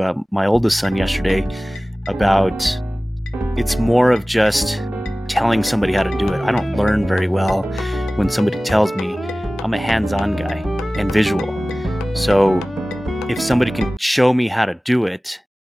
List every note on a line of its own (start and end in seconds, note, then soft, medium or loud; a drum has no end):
0.54 0.96 A1 medium
0.85 claves medium
0.91 0.97 B3 medium
0.91 0.97 C4 medium
0.91 0.97 G4 medium
0.99 1.42 E1 medium
0.99 1.10 B3 medium
0.99 1.10 C4 medium
0.99 1.10 D4 medium
1.14 1.25 A3 medium
1.14 1.25 D4 medium
1.14 1.25 F#4 medium
1.29 1.72 A3 medium
1.29 1.72 D4 medium
1.29 1.72 F#4 medium
1.29 claves medium
1.45 2.15 A#1 medium
1.76 claves medium
2.06 claves medium
2.13 2.18 C4 medium
2.13 2.18 D4 medium
2.13 2.18 G#4 medium
2.20 2.48 G#1 medium
2.20 2.31 C4 medium
2.20 2.31 D4 medium
2.20 2.31 G#4 medium
2.20 2.34 G5 medium
2.35 2.46 A#3 medium
2.35 2.46 C4 medium
2.35 2.46 F#4 medium
2.35 2.63 F#5 medium
2.50 2.64 F#1 medium
2.50 2.93 A#3 medium
2.50 2.93 C4 medium
2.50 2.93 F#4 medium
2.65 3.35 A1 medium
2.65 2.93 D#5 medium
2.65 claves medium
3.26 claves medium
3.33 3.39 B3 medium
3.33 3.39 C4 medium
3.33 3.39 G4 medium
3.40 3.83 E1 medium
3.40 3.51 B3 medium
3.40 3.51 C4 medium
3.40 3.51 G4 medium
3.56 3.67 A3 medium
3.56 3.67 D4 medium
3.56 3.67 F#4 medium
3.70 4.13 A3 medium
3.70 4.13 D4 medium
3.70 4.13 F#4 medium
3.70 claves medium
3.86 4.56 A#1 medium
4.16 claves medium
4.46 claves medium
4.54 4.59 C4 medium
4.54 4.59 D4 medium
4.54 4.59 G#4 medium
4.61 5.03 G#1 medium
4.61 4.72 C4 medium
4.61 4.72 D4 medium
4.61 4.72 G#4 loud
4.77 4.87 A#3 medium
4.77 4.87 C4 medium
4.77 4.87 F#4 medium
4.92 5.34 A#3 medium
4.92 5.34 C4 medium
4.92 5.34 F#4 medium
5.06 5.76 G1 medium
5.06 claves medium
5.37 5.86 D4 medium
5.37 high bongo medium
5.51 5.73 A3 medium
5.51 5.73 B3 medium
5.51 5.73 F#4 medium
5.51 high bongo soft
5.67 high bongo medium
5.67 claves medium
5.82 6.24 B1 medium
5.82 6.03 A3 medium
5.82 6.03 B3 medium
5.82 6.03 F#4 medium
5.82 6.01 F#4 medium
5.82 high bongo soft
5.98 6.45 G4 loud
5.98 high bongo medium
6.12 6.33 A3 medium
6.12 6.33 B3 medium
6.12 6.33 F#4 medium
6.12 claves medium
6.27 6.97 C#2 medium
6.27 high bongo medium
6.27 low bongo medium
6.43 6.58 A3 medium
6.43 6.58 B3 medium
6.43 6.58 F#4 medium
6.43 high bongo soft
6.57 6.76 E4 medium
6.57 high bongo medium
6.57 claves medium
6.74 6.94 G3 medium
6.74 6.94 B3 medium
6.74 7.34 C#4 medium
6.74 6.94 E4 medium
6.88 high bongo medium
6.88 claves medium
7.02 7.44 F#2 medium
7.02 7.18 G3 medium
7.02 7.18 B3 medium
7.02 7.18 E4 medium
7.02 high bongo soft
7.18 high bongo medium
7.33 7.54 G#3 medium
7.33 7.54 A#3 medium
7.33 7.55 E4 medium
7.33 high bongo soft
7.48 8.18 B1 medium
7.48 high bongo medium
7.48 low bongo medium
7.48 claves medium
7.63 7.78 G#3 medium
7.63 7.78 A#3 medium
7.63 7.78 E4 loud
7.63 high bongo soft
7.78 8.26 F#4 medium
7.78 high bongo medium
7.93 8.14 A3 medium
7.93 8.14 D4 medium
7.93 8.14 F#4 medium
7.93 high bongo soft
8.08 high bongo medium
8.08 claves medium
8.23 8.66 B2 medium
8.23 8.44 A3 medium
8.23 8.44 D4 medium
8.23 8.44 F#4 medium
8.23 8.39 A4 loud
8.23 high bongo soft
8.39 8.81 B4 loud
8.39 high bongo medium
8.52 8.74 A3 medium
8.52 8.74 D4 medium
8.52 8.74 F#4 medium
8.52 claves medium
8.69 9.38 F2 medium
8.69 high bongo medium
8.69 low bongo medium
8.83 8.99 A3 medium
8.83 8.99 D4 medium
8.83 8.98 A4 medium
8.83 9.02 A4 medium
8.83 high bongo soft
8.99 9.15 G#4 loud
8.99 high bongo medium
8.99 claves medium
9.13 9.34 G#3 medium
9.13 9.34 D#4 medium
9.13 9.71 F4 medium
9.13 9.34 G4 medium
9.29 high bongo medium
9.29 claves medium
9.43 9.86 A#1 medium
9.43 9.59 G#3 medium
9.43 9.59 D#4 medium
9.43 9.59 G4 medium
9.43 high bongo soft
9.59 high bongo medium
9.73 9.95 G#3 medium
9.73 9.95 C4 medium
9.73 9.95 D4 medium
9.73 high bongo soft
9.88 10.59 D#2 medium
9.88 high bongo medium
9.88 low bongo medium
9.88 claves medium
10.03 10.19 G#3 medium
10.03 10.19 C4 medium
10.03 10.19 D4 medium
10.03 high bongo soft
10.19 10.66 D#4 medium
10.19 high bongo medium
10.34 10.56 F3 medium
10.34 10.55 G3 medium
10.34 10.55 D4 medium
10.34 high bongo soft
10.49 high bongo medium
10.49 claves medium
10.64 11.06 A#1 medium
10.64 10.85 F3 medium
10.64 10.85 G3 medium
10.64 10.85 D4 medium
10.64 10.80 G4 medium
10.64 high bongo soft
10.79 11.23 A4 loud
10.79 high bongo medium
10.95 11.16 F3 medium
10.95 11.16 G3 medium
10.95 11.16 D4 medium
10.95 claves medium
11.09 11.79 D2 medium
11.09 high bongo medium
11.09 low bongo medium
11.25 11.40 F3 medium
11.25 11.40 G3 medium
11.25 11.40 D4 medium
11.25 11.39 G4 medium
11.25 high bongo soft
11.39 11.89 F#4 medium
11.39 high bongo medium
11.39 claves medium
11.55 11.76 E3 medium
11.55 11.76 F#3 medium
11.55 11.76 C4 medium
11.69 high bongo medium
11.69 claves medium
11.84 12.27 A1 medium
11.84 12.06 E3 medium
11.84 12.06 F#3 medium
11.84 12.06 C4 medium
11.84 12.04 A4 loud
11.84 high bongo soft
12.01 12.49 B4 loud
12.01 high bongo medium
12.15 12.36 E3 medium
12.15 12.36 F#3 medium
12.15 12.36 C4 medium
12.15 high bongo soft
12.30 13.00 G1 medium
12.30 high bongo medium
12.30 low bongo medium
12.30 claves medium
12.45 12.61 E3 medium
12.45 12.60 F#3 medium
12.45 12.61 C4 medium
12.45 12.62 A4 medium
12.45 high bongo soft
12.62 13.05 D4 medium
12.62 high bongo medium
12.76 12.97 F#3 medium
12.76 12.97 A3 medium
12.76 12.97 B3 medium
12.76 high bongo soft
12.91 high bongo medium
12.91 claves medium
13.05 13.47 D2 medium
13.05 13.27 F#3 medium
13.05 13.27 A3 medium
13.05 13.27 B3 medium
13.05 13.35 F#4 loud
13.05 high bongo soft
13.22 high bongo medium
13.36 13.57 F#3 medium
13.36 13.57 A3 medium
13.36 13.57 B3 medium
13.36 13.69 E4 medium
13.36 claves medium
13.51 13.79 G1 medium
13.51 high bongo medium
13.51 low bongo medium
13.66 13.79 F#3 medium
13.66 13.81 A3 medium
13.66 13.79 B3 medium
13.66 13.81 D4 medium
13.66 high bongo soft
13.80 13.92 G1 medium
13.80 13.90 F#3 medium
13.80 13.90 G3 medium
13.80 13.90 B3 medium
13.80 13.88 G4 medium
13.80 high bongo medium
13.80 claves medium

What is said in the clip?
uh, my oldest son yesterday about it's more of just telling somebody how to do it. I don't learn very well when somebody tells me. I'm a hands-on guy and visual. So if somebody can show me how to do it